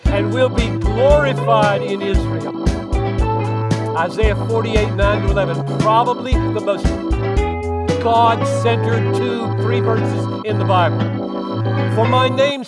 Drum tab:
HH |xxxxxxxx|xxxxxxxx|xxxxxxxx|xxxxxxxx|
TB |--x---x-|--x---x-|--x---x-|--x---x-|
SD |--o---o-|--o---o-|--o---o-|--o---o-|
BD |o-ooo---|o-ooo---|o-ooo---|o-ooo---|

HH |--------|--------|
TB |--------|--------|
SD |--------|--------|
BD |--------|--------|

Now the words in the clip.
and will be glorified in Israel. Isaiah 48, 9 to 11, probably the most God centered two, three verses in the Bible. For my name's